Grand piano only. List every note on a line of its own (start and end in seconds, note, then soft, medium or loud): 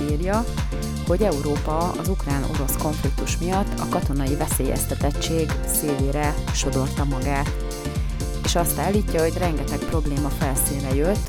0.33 0.48 D3 medium
0.33 0.48 D4 medium
0.33 0.48 F4 medium
0.33 0.48 A4 medium
0.33 0.48 C5 medium
0.72 0.83 D3 medium
0.72 0.83 D4 medium
0.72 0.83 F4 medium
0.72 0.83 A4 medium
0.72 0.83 C5 medium
1.21 1.32 D3 medium
1.21 1.32 D4 medium
1.21 1.32 F4 medium
1.21 1.32 A4 medium
1.21 1.32 C5 medium
1.56 1.91 D3 medium
1.56 1.91 D4 medium
1.56 1.91 F4 medium
1.56 1.91 A4 medium
1.56 1.91 C5 loud
1.95 2.04 A#2 medium
1.95 2.04 D4 medium
1.95 2.04 F4 medium
1.95 2.04 A4 medium
1.95 2.04 D5 medium
2.30 2.44 A#2 medium
2.30 2.44 D4 medium
2.30 2.44 G4 medium
2.30 2.44 A#4 medium
2.30 2.44 C5 medium
2.68 2.80 A#2 medium
2.68 2.80 D4 medium
2.68 2.80 G4 medium
2.68 2.80 A#4 medium
2.68 2.80 C5 medium
3.18 3.29 A#2 medium
3.18 3.29 D4 medium
3.18 3.29 G4 medium
3.18 3.29 A#4 medium
3.18 3.29 C5 medium
3.53 3.88 A#2 medium
3.53 3.88 D4 medium
3.53 3.88 G4 medium
3.53 3.88 A#4 medium
3.53 3.88 C5 loud
3.91 4.01 D4 medium
3.91 4.01 G4 medium
3.91 4.01 A#4 medium
3.91 4.01 D5 medium
4.27 4.41 F3 medium
4.27 4.41 E4 medium
4.27 4.41 F4 medium
4.27 4.41 A4 medium
4.27 4.41 C5 medium
4.65 4.76 F3 medium
4.65 4.76 E4 medium
4.65 4.76 F4 medium
4.65 4.76 A4 medium
4.65 4.76 C5 medium
5.14 5.26 F3 medium
5.14 5.26 E4 medium
5.14 5.26 F4 medium
5.14 5.26 A4 medium
5.14 5.26 C5 medium
5.50 5.85 C4 medium
5.50 5.85 F4 medium
5.50 5.85 G4 medium
5.50 5.85 A#4 medium
5.50 5.85 C5 loud
5.88 5.99 C4 medium
5.88 5.99 F4 medium
5.88 5.99 G4 medium
5.88 5.99 A#4 medium
5.88 5.99 D5 medium
6.23 6.38 C4 medium
6.23 6.38 F4 medium
6.23 6.38 G4 medium
6.23 6.38 A#4 medium
6.23 6.38 C5 medium
6.62 6.73 C4 medium
6.62 6.73 F4 medium
6.62 6.73 G4 medium
6.62 6.73 A#4 medium
6.62 6.73 C5 medium
7.11 7.22 C4 medium
7.11 7.22 F4 medium
7.11 7.22 G4 medium
7.11 7.22 A#4 medium
7.11 7.22 C5 medium
7.46 7.82 D3 medium
7.46 7.82 D4 medium
7.46 7.82 F4 medium
7.46 7.82 A4 medium
7.46 7.82 C5 loud
7.85 7.96 D3 medium
7.85 7.96 D4 medium
7.85 7.96 F4 medium
7.85 7.96 A4 medium
7.85 7.96 D5 loud
8.20 8.34 D3 medium
8.20 8.34 D4 medium
8.20 8.34 F4 medium
8.20 8.34 A4 medium
8.20 8.34 C5 medium
8.59 8.70 D3 medium
8.59 8.70 D4 medium
8.59 8.70 F4 medium
8.59 8.70 A4 medium
8.59 8.70 C5 medium
9.08 9.19 D3 medium
9.08 9.19 D4 medium
9.08 9.19 F4 medium
9.08 9.19 A4 medium
9.08 9.19 C5 medium
9.43 9.78 D3 medium
9.43 9.78 D4 medium
9.43 9.78 F4 medium
9.43 9.78 A4 medium
9.43 9.78 C5 loud
9.82 9.91 A#2 medium
9.82 9.91 D4 medium
9.82 9.91 F4 medium
9.82 9.91 A4 medium
9.82 9.91 D5 medium
10.17 10.31 A#2 medium
10.17 10.31 D4 medium
10.17 10.31 G4 medium
10.17 10.31 A#4 medium
10.17 10.31 C5 medium
10.55 10.67 A#2 medium
10.55 10.67 D4 medium
10.55 10.67 G4 medium
10.55 10.67 A#4 medium
10.55 10.67 C5 medium
11.04 11.16 A#2 medium
11.04 11.16 D4 medium
11.04 11.16 G4 medium
11.04 11.16 A#4 medium
11.04 11.16 C5 medium